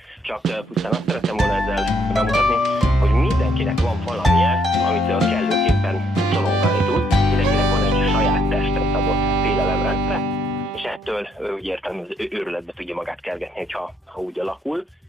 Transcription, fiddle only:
6.16 F4
6.32 G4
6.48 D5
6.64 B4
7.43 D5
7.92 B4
8.08 A4
8.24 G4
8.40 G3

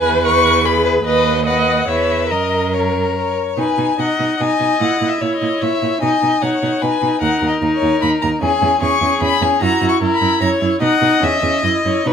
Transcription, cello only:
Already playing: E2
1.06 D#2
1.89 E2
2.31 F#2
3.58 B2
3.78 B2
3.99 B2
4.20 B2
4.40 B2
4.60 B2
4.81 A#2
5.01 A#2
5.22 A#2
5.42 A#2
5.62 A#2
5.83 A#2
6.02 B2
6.23 B2
6.43 B2
6.63 B2
6.83 B2
7.02 B2
7.22 D#2
7.42 D#2
7.62 D#2
7.82 D#2
8.03 D#2
8.23 D#2
8.42 E2
8.62 E2
8.82 E2
9.02 E2
9.22 E2
9.41 E2
9.61 F#2
9.81 F#2
10.01 F#2
10.21 F#2
10.41 F#2
10.61 F#2
10.81 B2
11.02 B2
11.22 E2
11.43 E2
11.64 F#2
11.85 F#2
12.06 B2

